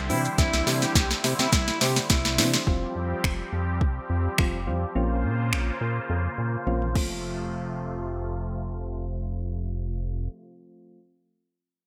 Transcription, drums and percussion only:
0.10 open hi-hat, shaker
0.25 shaker
0.38 kick, snare, closed hi-hat, shaker
0.53 snare, shaker
0.67 snare, open hi-hat, shaker
0.82 snare, shaker
0.95 kick, snare, closed hi-hat, shaker
1.11 snare, shaker
1.24 snare, open hi-hat, shaker
1.39 snare, shaker
1.52 kick, snare, closed hi-hat, shaker
1.68 snare, shaker
1.81 snare, open hi-hat, shaker
1.96 snare, shaker
2.10 kick, snare, closed hi-hat, shaker
2.25 snare, shaker
2.38 snare, open hi-hat, shaker
2.54 snare, shaker
2.67 kick
3.24 finger snap, kick
3.81 kick
4.38 finger snap, kick
5.53 finger snap
6.67 high tom
6.82 mid tom
6.95 kick, crash

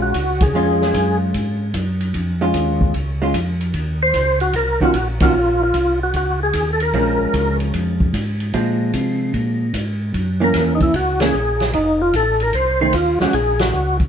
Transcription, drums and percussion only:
0.14 kick, hi-hat pedal, ride
0.41 kick, ride
0.81 snare
0.94 kick, hi-hat pedal, ride
1.34 kick, ride
1.74 kick, hi-hat pedal, ride
2.00 ride
2.14 kick, ride
2.54 kick, hi-hat pedal, ride
2.81 kick
2.94 kick, ride
3.34 kick, hi-hat pedal, ride
3.61 ride
3.74 kick, ride
4.14 kick, hi-hat pedal, ride
4.40 ride
4.53 kick, ride
4.81 kick
4.94 kick, hi-hat pedal, ride
5.20 kick, ride
5.74 kick, hi-hat pedal, ride
6.14 kick, ride
6.53 kick, hi-hat pedal, ride
6.80 ride
6.93 kick, ride
7.34 kick, hi-hat pedal, ride
7.60 ride
7.74 kick, ride
8.00 kick
8.14 kick, hi-hat pedal, ride
8.40 ride
8.53 kick, ride
8.93 kick, hi-hat pedal, ride
9.34 kick, ride
9.74 kick, hi-hat pedal, ride
10.14 kick, ride
10.54 kick, snare, hi-hat pedal, ride
10.80 kick, ride
10.94 kick, ride
11.20 snare, ride
11.34 hi-hat pedal
11.60 snare, ride
11.73 kick, ride
12.13 kick, hi-hat pedal, ride
12.40 ride
12.53 kick, ride
12.93 kick, hi-hat pedal, ride
13.20 snare
13.33 kick, ride
13.59 snare, ride
13.73 hi-hat pedal
14.00 kick, ride

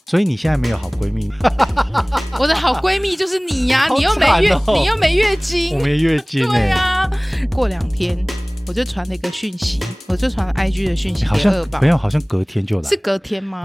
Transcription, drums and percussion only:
0.07 closed hi-hat
0.16 closed hi-hat
0.26 closed hi-hat
0.45 kick, closed hi-hat
0.55 closed hi-hat
0.64 snare, closed hi-hat
0.74 closed hi-hat
0.83 closed hi-hat
0.93 kick, closed hi-hat
1.02 closed hi-hat
1.22 closed hi-hat
1.41 kick, closed hi-hat
1.50 closed hi-hat
1.60 snare, closed hi-hat
1.69 kick, closed hi-hat
1.79 closed hi-hat
1.98 kick, closed hi-hat
2.08 closed hi-hat
2.17 snare, closed hi-hat
2.27 closed hi-hat
2.36 closed hi-hat
2.46 closed hi-hat
2.55 closed hi-hat
2.74 closed hi-hat
2.93 closed hi-hat
3.03 closed hi-hat
3.13 closed hi-hat
3.22 closed hi-hat
3.32 closed hi-hat
3.51 kick, closed hi-hat
3.60 closed hi-hat
3.70 snare, closed hi-hat
3.79 closed hi-hat
3.89 closed hi-hat
3.99 kick, closed hi-hat
4.08 closed hi-hat
4.27 kick, closed hi-hat
4.46 kick, closed hi-hat, crash
4.56 closed hi-hat
4.65 closed hi-hat
4.75 kick, closed hi-hat
4.85 closed hi-hat
4.91 closed hi-hat
4.97 closed hi-hat
5.04 kick, closed hi-hat
5.23 snare, closed hi-hat
5.32 closed hi-hat
5.42 closed hi-hat
5.51 closed hi-hat
5.61 closed hi-hat
5.71 closed hi-hat
5.80 closed hi-hat
5.99 closed hi-hat
6.09 closed hi-hat
6.18 closed hi-hat
6.28 closed hi-hat
6.37 closed hi-hat
6.44 closed hi-hat
6.50 closed hi-hat
6.56 kick, open hi-hat
6.76 snare, closed hi-hat
6.85 closed hi-hat
6.95 closed hi-hat
7.04 kick, closed hi-hat
7.14 closed hi-hat
7.23 closed hi-hat
7.33 kick, closed hi-hat
7.52 kick, closed hi-hat
7.62 closed hi-hat
7.71 closed hi-hat
7.81 kick, closed hi-hat
7.90 closed hi-hat
7.97 closed hi-hat
8.03 closed hi-hat
8.09 kick, closed hi-hat
8.29 snare, closed hi-hat
8.38 closed hi-hat
8.48 closed hi-hat
8.57 closed hi-hat
8.67 closed hi-hat
8.76 closed hi-hat
8.86 closed hi-hat
9.05 closed hi-hat
9.14 closed hi-hat
9.24 snare, closed hi-hat
9.34 closed hi-hat
9.43 closed hi-hat
9.53 closed hi-hat
9.62 kick, open hi-hat
9.81 snare, closed hi-hat
9.91 closed hi-hat
10.00 closed hi-hat
10.10 kick, closed hi-hat
10.20 closed hi-hat
10.29 closed hi-hat
10.39 kick, closed hi-hat
10.58 kick, closed hi-hat
10.67 closed hi-hat
10.77 closed hi-hat
10.86 kick, closed hi-hat
10.96 closed hi-hat
11.02 closed hi-hat
11.09 closed hi-hat
11.15 kick, closed hi-hat
11.34 snare, closed hi-hat
11.44 closed hi-hat
11.53 closed hi-hat
11.63 closed hi-hat
11.72 closed hi-hat
11.82 closed hi-hat
11.92 closed hi-hat
12.11 closed hi-hat
12.20 closed hi-hat

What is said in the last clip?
所以你现在没有好闺蜜，我的好闺蜜就是你呀、啊，你又没月，你又没月经，我没月经、欸，对呀、啊，过两天。我就传了一个讯息，我就传了 IG 的讯息给二宝，没有，好像隔天就来，是隔天吗？